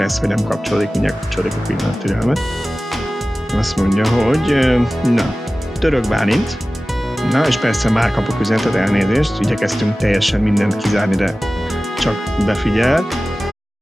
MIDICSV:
0, 0, Header, 1, 8, 480
1, 0, Start_track
1, 0, Key_signature, 4, "major"
1, 0, Tempo, 566038
1, 83, Time_signature, 4, 2, 24, 8
1, 11465, End_track
2, 0, Start_track
2, 0, Title_t, "Tenor saxophone"
2, 0, Program_c, 0, 66
2, 0, Note_on_c, 0, 66, 99
2, 83, Note_on_c, 0, 64, 88
2, 96, Note_off_c, 0, 66, 0
2, 1523, Note_off_c, 0, 64, 0
2, 2004, Note_on_c, 0, 71, 116
2, 2244, Note_on_c, 0, 68, 111
2, 2256, Note_off_c, 0, 71, 0
2, 2958, Note_off_c, 0, 68, 0
2, 2963, Note_on_c, 0, 68, 103
2, 3186, Note_off_c, 0, 68, 0
2, 3202, Note_on_c, 0, 66, 94
2, 3441, Note_on_c, 0, 68, 102
2, 3454, Note_off_c, 0, 66, 0
2, 3677, Note_off_c, 0, 68, 0
2, 3682, Note_on_c, 0, 68, 107
2, 4163, Note_on_c, 0, 64, 90
2, 4176, Note_off_c, 0, 68, 0
2, 4883, Note_off_c, 0, 64, 0
2, 5843, Note_on_c, 0, 71, 118
2, 6066, Note_off_c, 0, 71, 0
2, 6083, Note_on_c, 0, 68, 113
2, 6769, Note_off_c, 0, 68, 0
2, 6804, Note_on_c, 0, 68, 106
2, 7045, Note_on_c, 0, 66, 96
2, 7058, Note_off_c, 0, 68, 0
2, 7279, Note_off_c, 0, 66, 0
2, 7284, Note_on_c, 0, 68, 103
2, 7507, Note_off_c, 0, 68, 0
2, 7525, Note_on_c, 0, 68, 98
2, 7765, Note_on_c, 0, 66, 95
2, 7777, Note_off_c, 0, 68, 0
2, 7999, Note_off_c, 0, 66, 0
2, 8004, Note_on_c, 0, 64, 86
2, 8689, Note_off_c, 0, 64, 0
2, 9681, Note_on_c, 0, 71, 114
2, 9922, Note_on_c, 0, 68, 113
2, 9934, Note_off_c, 0, 71, 0
2, 10638, Note_off_c, 0, 68, 0
2, 10643, Note_on_c, 0, 68, 109
2, 10882, Note_on_c, 0, 66, 98
2, 10895, Note_off_c, 0, 68, 0
2, 11117, Note_off_c, 0, 66, 0
2, 11122, Note_on_c, 0, 68, 103
2, 11346, Note_off_c, 0, 68, 0
2, 11362, Note_on_c, 0, 68, 109
2, 11465, Note_off_c, 0, 68, 0
2, 11465, End_track
3, 0, Start_track
3, 0, Title_t, "FM electric piano"
3, 0, Program_c, 1, 5
3, 9681, Note_on_c, 1, 68, 88
3, 9682, Note_on_c, 1, 64, 80
3, 9682, Note_on_c, 1, 66, 73
3, 10373, Note_off_c, 1, 64, 0
3, 10373, Note_off_c, 1, 68, 0
3, 10374, Note_off_c, 1, 66, 0
3, 10402, Note_on_c, 1, 64, 77
3, 10402, Note_on_c, 1, 66, 72
3, 10402, Note_on_c, 1, 68, 87
3, 11465, Note_off_c, 1, 64, 0
3, 11465, Note_off_c, 1, 66, 0
3, 11465, Note_off_c, 1, 68, 0
3, 11465, End_track
4, 0, Start_track
4, 0, Title_t, "Supersaw synth"
4, 0, Program_c, 2, 81
4, 0, Note_on_c, 2, 59, 75
4, 82, Note_on_c, 2, 57, 77
4, 83, Note_on_c, 2, 52, 83
4, 1969, Note_off_c, 2, 59, 0
4, 1983, Note_off_c, 2, 57, 0
4, 1984, Note_off_c, 2, 52, 0
4, 2002, Note_on_c, 2, 52, 84
4, 2002, Note_on_c, 2, 59, 75
4, 2003, Note_on_c, 2, 66, 79
4, 2003, Note_on_c, 2, 68, 96
4, 5809, Note_off_c, 2, 52, 0
4, 5809, Note_off_c, 2, 66, 0
4, 5809, Note_off_c, 2, 68, 0
4, 5843, Note_on_c, 2, 61, 78
4, 5844, Note_on_c, 2, 63, 96
4, 7744, Note_off_c, 2, 61, 0
4, 7744, Note_off_c, 2, 63, 0
4, 7762, Note_on_c, 2, 57, 85
4, 7762, Note_on_c, 2, 64, 95
4, 9663, Note_off_c, 2, 57, 0
4, 9663, Note_off_c, 2, 64, 0
4, 9683, Note_on_c, 2, 66, 76
4, 9683, Note_on_c, 2, 68, 92
4, 9684, Note_on_c, 2, 52, 88
4, 11465, Note_off_c, 2, 52, 0
4, 11465, Note_off_c, 2, 59, 0
4, 11465, Note_off_c, 2, 66, 0
4, 11465, Note_off_c, 2, 68, 0
4, 11465, End_track
5, 0, Start_track
5, 0, Title_t, "Synth arpeggio sound"
5, 0, Program_c, 3, 84
5, 9682, Note_on_c, 3, 52, 87
5, 9785, Note_off_c, 3, 52, 0
5, 9802, Note_on_c, 3, 54, 78
5, 9916, Note_off_c, 3, 54, 0
5, 9922, Note_on_c, 3, 56, 73
5, 10036, Note_off_c, 3, 56, 0
5, 10042, Note_on_c, 3, 59, 101
5, 10156, Note_off_c, 3, 59, 0
5, 10163, Note_on_c, 3, 52, 88
5, 10265, Note_off_c, 3, 52, 0
5, 10283, Note_on_c, 3, 54, 80
5, 10397, Note_off_c, 3, 54, 0
5, 10404, Note_on_c, 3, 56, 79
5, 10517, Note_off_c, 3, 56, 0
5, 10523, Note_on_c, 3, 59, 104
5, 10637, Note_off_c, 3, 59, 0
5, 10643, Note_on_c, 3, 52, 82
5, 10745, Note_off_c, 3, 52, 0
5, 10763, Note_on_c, 3, 54, 78
5, 10877, Note_off_c, 3, 54, 0
5, 10882, Note_on_c, 3, 56, 82
5, 10996, Note_off_c, 3, 56, 0
5, 11003, Note_on_c, 3, 59, 102
5, 11117, Note_off_c, 3, 59, 0
5, 11123, Note_on_c, 3, 52, 85
5, 11225, Note_off_c, 3, 52, 0
5, 11243, Note_on_c, 3, 54, 79
5, 11357, Note_off_c, 3, 54, 0
5, 11364, Note_on_c, 3, 56, 76
5, 11465, Note_off_c, 3, 56, 0
5, 11465, End_track
6, 0, Start_track
6, 0, Title_t, "Analog synth bass"
6, 0, Program_c, 4, 38
6, 82, Note_on_c, 4, 33, 101
6, 180, Note_off_c, 4, 33, 0
6, 202, Note_on_c, 4, 33, 92
6, 300, Note_off_c, 4, 33, 0
6, 322, Note_on_c, 4, 33, 80
6, 420, Note_off_c, 4, 33, 0
6, 561, Note_on_c, 4, 33, 82
6, 660, Note_off_c, 4, 33, 0
6, 802, Note_on_c, 4, 33, 96
6, 998, Note_off_c, 4, 33, 0
6, 1042, Note_on_c, 4, 33, 80
6, 1238, Note_off_c, 4, 33, 0
6, 1281, Note_on_c, 4, 33, 89
6, 1477, Note_off_c, 4, 33, 0
6, 1521, Note_on_c, 4, 33, 78
6, 1620, Note_off_c, 4, 33, 0
6, 1762, Note_on_c, 4, 33, 101
6, 1958, Note_off_c, 4, 33, 0
6, 2001, Note_on_c, 4, 28, 103
6, 2100, Note_off_c, 4, 28, 0
6, 2122, Note_on_c, 4, 28, 94
6, 2220, Note_off_c, 4, 28, 0
6, 2242, Note_on_c, 4, 28, 87
6, 2340, Note_off_c, 4, 28, 0
6, 2482, Note_on_c, 4, 28, 83
6, 2580, Note_off_c, 4, 28, 0
6, 2721, Note_on_c, 4, 28, 96
6, 2918, Note_off_c, 4, 28, 0
6, 2962, Note_on_c, 4, 28, 97
6, 3158, Note_off_c, 4, 28, 0
6, 3202, Note_on_c, 4, 28, 105
6, 3300, Note_off_c, 4, 28, 0
6, 3441, Note_on_c, 4, 28, 83
6, 3638, Note_off_c, 4, 28, 0
6, 3682, Note_on_c, 4, 28, 91
6, 3878, Note_off_c, 4, 28, 0
6, 3922, Note_on_c, 4, 28, 102
6, 4020, Note_off_c, 4, 28, 0
6, 4042, Note_on_c, 4, 28, 100
6, 4140, Note_off_c, 4, 28, 0
6, 4161, Note_on_c, 4, 28, 84
6, 4260, Note_off_c, 4, 28, 0
6, 4402, Note_on_c, 4, 28, 82
6, 4500, Note_off_c, 4, 28, 0
6, 4642, Note_on_c, 4, 28, 99
6, 4838, Note_off_c, 4, 28, 0
6, 4882, Note_on_c, 4, 28, 98
6, 5078, Note_off_c, 4, 28, 0
6, 5121, Note_on_c, 4, 28, 104
6, 5220, Note_off_c, 4, 28, 0
6, 5361, Note_on_c, 4, 28, 82
6, 5557, Note_off_c, 4, 28, 0
6, 5602, Note_on_c, 4, 28, 89
6, 5798, Note_off_c, 4, 28, 0
6, 5842, Note_on_c, 4, 35, 104
6, 5940, Note_off_c, 4, 35, 0
6, 5962, Note_on_c, 4, 35, 100
6, 6060, Note_off_c, 4, 35, 0
6, 6082, Note_on_c, 4, 35, 83
6, 6180, Note_off_c, 4, 35, 0
6, 6322, Note_on_c, 4, 35, 83
6, 6420, Note_off_c, 4, 35, 0
6, 6562, Note_on_c, 4, 35, 94
6, 6758, Note_off_c, 4, 35, 0
6, 6801, Note_on_c, 4, 35, 103
6, 6998, Note_off_c, 4, 35, 0
6, 7042, Note_on_c, 4, 35, 107
6, 7140, Note_off_c, 4, 35, 0
6, 7283, Note_on_c, 4, 35, 82
6, 7478, Note_off_c, 4, 35, 0
6, 7523, Note_on_c, 4, 35, 88
6, 7718, Note_off_c, 4, 35, 0
6, 7762, Note_on_c, 4, 33, 105
6, 7860, Note_off_c, 4, 33, 0
6, 7883, Note_on_c, 4, 33, 97
6, 7981, Note_off_c, 4, 33, 0
6, 8003, Note_on_c, 4, 33, 86
6, 8101, Note_off_c, 4, 33, 0
6, 8242, Note_on_c, 4, 33, 82
6, 8340, Note_off_c, 4, 33, 0
6, 8481, Note_on_c, 4, 33, 98
6, 8677, Note_off_c, 4, 33, 0
6, 8721, Note_on_c, 4, 33, 99
6, 8918, Note_off_c, 4, 33, 0
6, 8963, Note_on_c, 4, 45, 83
6, 9159, Note_off_c, 4, 45, 0
6, 9203, Note_on_c, 4, 33, 81
6, 9301, Note_off_c, 4, 33, 0
6, 9442, Note_on_c, 4, 33, 83
6, 9638, Note_off_c, 4, 33, 0
6, 9682, Note_on_c, 4, 28, 103
6, 9780, Note_off_c, 4, 28, 0
6, 9802, Note_on_c, 4, 28, 97
6, 9900, Note_off_c, 4, 28, 0
6, 9922, Note_on_c, 4, 28, 85
6, 10020, Note_off_c, 4, 28, 0
6, 10163, Note_on_c, 4, 28, 80
6, 10261, Note_off_c, 4, 28, 0
6, 10402, Note_on_c, 4, 28, 97
6, 10598, Note_off_c, 4, 28, 0
6, 10642, Note_on_c, 4, 28, 99
6, 10838, Note_off_c, 4, 28, 0
6, 10882, Note_on_c, 4, 28, 108
6, 10980, Note_off_c, 4, 28, 0
6, 11121, Note_on_c, 4, 28, 85
6, 11317, Note_off_c, 4, 28, 0
6, 11363, Note_on_c, 4, 28, 91
6, 11465, Note_off_c, 4, 28, 0
6, 11465, End_track
7, 0, Start_track
7, 0, Title_t, "Noise sweep"
7, 0, Program_c, 5, 103
7, 82, Note_on_c, 5, 60, 74
7, 2003, Note_off_c, 5, 60, 0
7, 11465, End_track
8, 0, Start_track
8, 0, Title_t, "Drums"
8, 82, Note_on_c, 9, 36, 112
8, 83, Note_on_c, 9, 42, 78
8, 167, Note_off_c, 9, 36, 0
8, 167, Note_off_c, 9, 42, 0
8, 203, Note_on_c, 9, 42, 37
8, 287, Note_off_c, 9, 42, 0
8, 323, Note_on_c, 9, 42, 79
8, 408, Note_off_c, 9, 42, 0
8, 443, Note_on_c, 9, 42, 53
8, 528, Note_off_c, 9, 42, 0
8, 563, Note_on_c, 9, 38, 116
8, 563, Note_on_c, 9, 42, 79
8, 648, Note_off_c, 9, 38, 0
8, 648, Note_off_c, 9, 42, 0
8, 683, Note_on_c, 9, 42, 36
8, 768, Note_off_c, 9, 42, 0
8, 802, Note_on_c, 9, 36, 100
8, 803, Note_on_c, 9, 42, 77
8, 887, Note_off_c, 9, 36, 0
8, 888, Note_off_c, 9, 42, 0
8, 923, Note_on_c, 9, 42, 53
8, 1008, Note_off_c, 9, 42, 0
8, 1042, Note_on_c, 9, 36, 113
8, 1043, Note_on_c, 9, 42, 77
8, 1127, Note_off_c, 9, 36, 0
8, 1128, Note_off_c, 9, 42, 0
8, 1163, Note_on_c, 9, 42, 37
8, 1248, Note_off_c, 9, 42, 0
8, 1283, Note_on_c, 9, 42, 78
8, 1368, Note_off_c, 9, 42, 0
8, 1403, Note_on_c, 9, 42, 51
8, 1488, Note_off_c, 9, 42, 0
8, 1522, Note_on_c, 9, 38, 111
8, 1522, Note_on_c, 9, 42, 78
8, 1522, Note_on_c, 9, 48, 61
8, 1607, Note_off_c, 9, 38, 0
8, 1607, Note_off_c, 9, 42, 0
8, 1607, Note_off_c, 9, 48, 0
8, 1643, Note_on_c, 9, 38, 34
8, 1643, Note_on_c, 9, 42, 37
8, 1643, Note_on_c, 9, 48, 60
8, 1728, Note_off_c, 9, 38, 0
8, 1728, Note_off_c, 9, 42, 0
8, 1728, Note_off_c, 9, 48, 0
8, 1762, Note_on_c, 9, 36, 59
8, 1763, Note_on_c, 9, 42, 80
8, 1847, Note_off_c, 9, 36, 0
8, 1848, Note_off_c, 9, 42, 0
8, 1882, Note_on_c, 9, 42, 50
8, 1882, Note_on_c, 9, 45, 82
8, 1967, Note_off_c, 9, 42, 0
8, 1967, Note_off_c, 9, 45, 0
8, 2002, Note_on_c, 9, 36, 120
8, 2002, Note_on_c, 9, 42, 83
8, 2002, Note_on_c, 9, 49, 108
8, 2087, Note_off_c, 9, 36, 0
8, 2087, Note_off_c, 9, 42, 0
8, 2087, Note_off_c, 9, 49, 0
8, 2242, Note_on_c, 9, 42, 83
8, 2327, Note_off_c, 9, 42, 0
8, 2363, Note_on_c, 9, 42, 56
8, 2447, Note_off_c, 9, 42, 0
8, 2483, Note_on_c, 9, 38, 120
8, 2483, Note_on_c, 9, 39, 103
8, 2483, Note_on_c, 9, 42, 84
8, 2568, Note_off_c, 9, 38, 0
8, 2568, Note_off_c, 9, 39, 0
8, 2568, Note_off_c, 9, 42, 0
8, 2722, Note_on_c, 9, 36, 105
8, 2723, Note_on_c, 9, 42, 83
8, 2806, Note_off_c, 9, 36, 0
8, 2807, Note_off_c, 9, 42, 0
8, 2842, Note_on_c, 9, 42, 57
8, 2927, Note_off_c, 9, 42, 0
8, 2962, Note_on_c, 9, 36, 120
8, 2963, Note_on_c, 9, 42, 81
8, 3047, Note_off_c, 9, 36, 0
8, 3048, Note_off_c, 9, 42, 0
8, 3203, Note_on_c, 9, 42, 83
8, 3288, Note_off_c, 9, 42, 0
8, 3323, Note_on_c, 9, 42, 56
8, 3408, Note_off_c, 9, 42, 0
8, 3443, Note_on_c, 9, 38, 122
8, 3443, Note_on_c, 9, 39, 98
8, 3443, Note_on_c, 9, 42, 85
8, 3528, Note_off_c, 9, 38, 0
8, 3528, Note_off_c, 9, 39, 0
8, 3528, Note_off_c, 9, 42, 0
8, 3563, Note_on_c, 9, 42, 38
8, 3648, Note_off_c, 9, 42, 0
8, 3683, Note_on_c, 9, 42, 84
8, 3767, Note_off_c, 9, 42, 0
8, 3802, Note_on_c, 9, 42, 57
8, 3887, Note_off_c, 9, 42, 0
8, 3922, Note_on_c, 9, 36, 127
8, 3922, Note_on_c, 9, 42, 84
8, 4007, Note_off_c, 9, 36, 0
8, 4007, Note_off_c, 9, 42, 0
8, 4162, Note_on_c, 9, 42, 84
8, 4247, Note_off_c, 9, 42, 0
8, 4283, Note_on_c, 9, 42, 56
8, 4367, Note_off_c, 9, 42, 0
8, 4403, Note_on_c, 9, 38, 123
8, 4403, Note_on_c, 9, 39, 97
8, 4403, Note_on_c, 9, 42, 82
8, 4487, Note_off_c, 9, 38, 0
8, 4487, Note_off_c, 9, 39, 0
8, 4487, Note_off_c, 9, 42, 0
8, 4642, Note_on_c, 9, 36, 112
8, 4643, Note_on_c, 9, 42, 81
8, 4727, Note_off_c, 9, 36, 0
8, 4728, Note_off_c, 9, 42, 0
8, 4763, Note_on_c, 9, 42, 58
8, 4848, Note_off_c, 9, 42, 0
8, 4882, Note_on_c, 9, 36, 124
8, 4883, Note_on_c, 9, 42, 81
8, 4967, Note_off_c, 9, 36, 0
8, 4968, Note_off_c, 9, 42, 0
8, 5123, Note_on_c, 9, 42, 83
8, 5208, Note_off_c, 9, 42, 0
8, 5243, Note_on_c, 9, 42, 54
8, 5328, Note_off_c, 9, 42, 0
8, 5363, Note_on_c, 9, 38, 122
8, 5363, Note_on_c, 9, 39, 97
8, 5363, Note_on_c, 9, 42, 86
8, 5448, Note_off_c, 9, 38, 0
8, 5448, Note_off_c, 9, 39, 0
8, 5448, Note_off_c, 9, 42, 0
8, 5483, Note_on_c, 9, 42, 38
8, 5568, Note_off_c, 9, 42, 0
8, 5602, Note_on_c, 9, 36, 64
8, 5603, Note_on_c, 9, 42, 81
8, 5687, Note_off_c, 9, 36, 0
8, 5688, Note_off_c, 9, 42, 0
8, 5723, Note_on_c, 9, 42, 56
8, 5808, Note_off_c, 9, 42, 0
8, 5842, Note_on_c, 9, 36, 127
8, 5844, Note_on_c, 9, 42, 86
8, 5927, Note_off_c, 9, 36, 0
8, 5928, Note_off_c, 9, 42, 0
8, 6083, Note_on_c, 9, 42, 82
8, 6168, Note_off_c, 9, 42, 0
8, 6203, Note_on_c, 9, 42, 55
8, 6288, Note_off_c, 9, 42, 0
8, 6323, Note_on_c, 9, 38, 127
8, 6323, Note_on_c, 9, 39, 95
8, 6323, Note_on_c, 9, 42, 83
8, 6408, Note_off_c, 9, 38, 0
8, 6408, Note_off_c, 9, 39, 0
8, 6408, Note_off_c, 9, 42, 0
8, 6562, Note_on_c, 9, 36, 115
8, 6563, Note_on_c, 9, 42, 80
8, 6647, Note_off_c, 9, 36, 0
8, 6648, Note_off_c, 9, 42, 0
8, 6684, Note_on_c, 9, 42, 56
8, 6768, Note_off_c, 9, 42, 0
8, 6802, Note_on_c, 9, 36, 127
8, 6803, Note_on_c, 9, 42, 83
8, 6886, Note_off_c, 9, 36, 0
8, 6888, Note_off_c, 9, 42, 0
8, 7043, Note_on_c, 9, 42, 82
8, 7128, Note_off_c, 9, 42, 0
8, 7163, Note_on_c, 9, 42, 54
8, 7248, Note_off_c, 9, 42, 0
8, 7283, Note_on_c, 9, 38, 127
8, 7283, Note_on_c, 9, 39, 95
8, 7283, Note_on_c, 9, 42, 84
8, 7368, Note_off_c, 9, 38, 0
8, 7368, Note_off_c, 9, 39, 0
8, 7368, Note_off_c, 9, 42, 0
8, 7403, Note_on_c, 9, 42, 38
8, 7488, Note_off_c, 9, 42, 0
8, 7523, Note_on_c, 9, 42, 79
8, 7608, Note_off_c, 9, 42, 0
8, 7643, Note_on_c, 9, 42, 54
8, 7728, Note_off_c, 9, 42, 0
8, 7761, Note_on_c, 9, 36, 125
8, 7763, Note_on_c, 9, 42, 82
8, 7846, Note_off_c, 9, 36, 0
8, 7848, Note_off_c, 9, 42, 0
8, 8003, Note_on_c, 9, 42, 80
8, 8088, Note_off_c, 9, 42, 0
8, 8122, Note_on_c, 9, 42, 52
8, 8207, Note_off_c, 9, 42, 0
8, 8242, Note_on_c, 9, 38, 127
8, 8242, Note_on_c, 9, 39, 90
8, 8242, Note_on_c, 9, 42, 79
8, 8327, Note_off_c, 9, 38, 0
8, 8327, Note_off_c, 9, 39, 0
8, 8327, Note_off_c, 9, 42, 0
8, 8481, Note_on_c, 9, 36, 111
8, 8482, Note_on_c, 9, 42, 78
8, 8566, Note_off_c, 9, 36, 0
8, 8567, Note_off_c, 9, 42, 0
8, 8602, Note_on_c, 9, 42, 54
8, 8687, Note_off_c, 9, 42, 0
8, 8721, Note_on_c, 9, 36, 125
8, 8723, Note_on_c, 9, 42, 77
8, 8806, Note_off_c, 9, 36, 0
8, 8807, Note_off_c, 9, 42, 0
8, 8962, Note_on_c, 9, 42, 78
8, 9047, Note_off_c, 9, 42, 0
8, 9083, Note_on_c, 9, 42, 52
8, 9168, Note_off_c, 9, 42, 0
8, 9203, Note_on_c, 9, 38, 123
8, 9203, Note_on_c, 9, 39, 92
8, 9203, Note_on_c, 9, 42, 80
8, 9288, Note_off_c, 9, 38, 0
8, 9288, Note_off_c, 9, 39, 0
8, 9288, Note_off_c, 9, 42, 0
8, 9323, Note_on_c, 9, 42, 36
8, 9408, Note_off_c, 9, 42, 0
8, 9442, Note_on_c, 9, 36, 64
8, 9442, Note_on_c, 9, 42, 80
8, 9526, Note_off_c, 9, 36, 0
8, 9527, Note_off_c, 9, 42, 0
8, 9563, Note_on_c, 9, 42, 51
8, 9647, Note_off_c, 9, 42, 0
8, 9682, Note_on_c, 9, 36, 118
8, 9683, Note_on_c, 9, 42, 77
8, 9767, Note_off_c, 9, 36, 0
8, 9767, Note_off_c, 9, 42, 0
8, 9922, Note_on_c, 9, 42, 77
8, 10007, Note_off_c, 9, 42, 0
8, 10042, Note_on_c, 9, 42, 52
8, 10127, Note_off_c, 9, 42, 0
8, 10162, Note_on_c, 9, 38, 126
8, 10162, Note_on_c, 9, 39, 93
8, 10162, Note_on_c, 9, 42, 80
8, 10247, Note_off_c, 9, 38, 0
8, 10247, Note_off_c, 9, 39, 0
8, 10247, Note_off_c, 9, 42, 0
8, 10402, Note_on_c, 9, 36, 106
8, 10402, Note_on_c, 9, 42, 76
8, 10487, Note_off_c, 9, 36, 0
8, 10487, Note_off_c, 9, 42, 0
8, 10523, Note_on_c, 9, 42, 51
8, 10607, Note_off_c, 9, 42, 0
8, 10642, Note_on_c, 9, 36, 121
8, 10643, Note_on_c, 9, 42, 74
8, 10727, Note_off_c, 9, 36, 0
8, 10727, Note_off_c, 9, 42, 0
8, 10883, Note_on_c, 9, 42, 75
8, 10968, Note_off_c, 9, 42, 0
8, 11003, Note_on_c, 9, 42, 52
8, 11088, Note_off_c, 9, 42, 0
8, 11123, Note_on_c, 9, 38, 124
8, 11123, Note_on_c, 9, 39, 93
8, 11123, Note_on_c, 9, 42, 76
8, 11208, Note_off_c, 9, 38, 0
8, 11208, Note_off_c, 9, 39, 0
8, 11208, Note_off_c, 9, 42, 0
8, 11243, Note_on_c, 9, 42, 34
8, 11328, Note_off_c, 9, 42, 0
8, 11363, Note_on_c, 9, 42, 75
8, 11448, Note_off_c, 9, 42, 0
8, 11465, End_track
0, 0, End_of_file